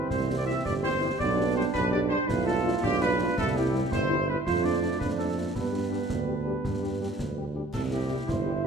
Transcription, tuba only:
0.11 C2
0.65 G1
1.20 B1
1.74 B1
2.28 B1
2.83 B1
3.38 C2
3.92 G1
4.47 F2
5.02 F2
5.56 G2
6.10 D2
6.64 G2
7.19 D2
7.74 C2
8.29 G1

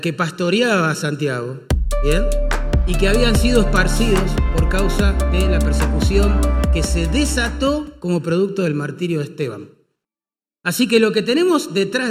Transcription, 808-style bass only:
1.70 D1
2.73 D1
3.35 D1
4.38 D1
4.58 D1
4.89 C1
4.99 C2
6.02 B1
6.64 C2
6.84 C2
7.67 C2
7.87 C2

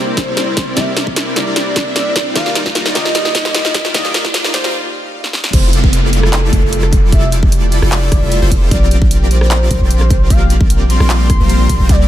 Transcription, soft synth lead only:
Already playing: C5
0.77 E5
1.36 D5
2.36 F5
2.95 D#5
3.95 D#5
4.54 C5
5.53 C5
6.13 A4
7.12 E5
7.72 D5
8.71 D5
9.31 C5
10.30 F5
10.90 C6
11.89 D5

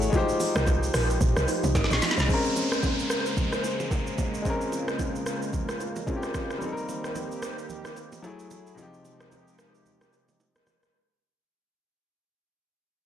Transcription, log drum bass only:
Already playing: G#1
0.56 C2
0.94 A#1
1.21 A#1
1.37 C2
1.64 C2
1.75 G#1
1.91 A#1
2.18 C2

